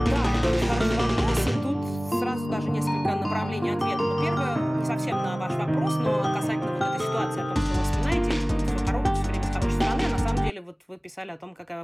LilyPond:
<<
  \new Staff \with { instrumentName = "Synth bell" } { \time 4/4 \key g \minor \tempo 4 = 160 r8 ees'''8 r4 f'''8 d'''4. | r4. c'''2 bes''8 | r8 c'''8 r4 d'''8 c'''8 d'''8 f'''8 | r4. ees'''2 d'''8 |
r8 ees'''8 r4 f'''8 ees'''4. | r1 | r1 | }
  \new Staff \with { instrumentName = "Nylon-string guitar" } { \time 4/4 \key g \minor bes8 g8 f8 g8 a8 bes4 g8 | d'4. f'8 r8 ees'8 d'4 | g'8 ees'8 d'8 f'8 g'8 bes'4 g'8 | ees'4. g'8 r8 f'8 ees'4 |
c''8 g'8 ees'8 f'8 g'8 a'4 g'8 | d'4. f'8 r8 ees'8 d'4 | g'8 ees'8 d'8 f'8 g'8 bes'4 g'8 | }
  \new Staff \with { instrumentName = "Analog synth pad" } { \clef bass \time 4/4 \key g \minor << { <f f'>1 | <g g'>1~ | <g g'>1~ | <g g'>1~ |
<g g'>1 | r1 | r1 | } \\ { <d bes>1 | <d bes>1~ | <d bes>1 | <ees c'>1~ |
<ees c'>1 | r1 | r1 | } >> }
  \new Staff \with { instrumentName = "Grand piano" } { \clef bass \time 4/4 \key g \minor <bes, d>8 d4 bes4 bes,8 d4 | g,8 d4 bes4 g,8 d4 | g,8 d4 bes4 g,8 d4 | c8 ees4 c'4 c8 ees4 |
c8 ees4 c'4 c8 ees4 | g,8 d4 bes4 g,8 d4 | g,8 d4 bes4 g,8 d4 | }
  \new Staff \with { instrumentName = "808-style bass" } { \clef bass \time 4/4 \key g \minor bes,,2. bes,,8. bes,16 | r1 | r1 | r1 |
r1 | g,,8 g,,8 g,,8 g,,4 g,,4 g,,8 | g,,4. g,,4. g,,4 | }
  \new DrumStaff \with { instrumentName = "Drums" } \drummode { \time 4/4 <hh sn>16 <hh sn>16 <hh sn>16 <hh sn>16 <hh sn>16 <hh sn>16 <hho sn>16 sn16 <hh sn>16 <hh sn>16 <hh sn>16 <hh sn>16 <hh sn>16 <hh sn>16 <hh sn>16 sn16 | r4 r4 r4 r4 | r4 r4 r4 r4 | r4 r4 r4 r4 |
r4 r4 r4 r4 | <cymc hh>16 hh16 hh16 hh16 hh16 hh16 hh8 <hh sn>16 hh16 hh16 hh16 hh16 hh16 hh8 | hh16 hh16 hh16 hh16 hh16 hh16 hh8 <hh sn>16 hh16 <hh sn>16 hh16 hh16 hh16 hh8 | }
>>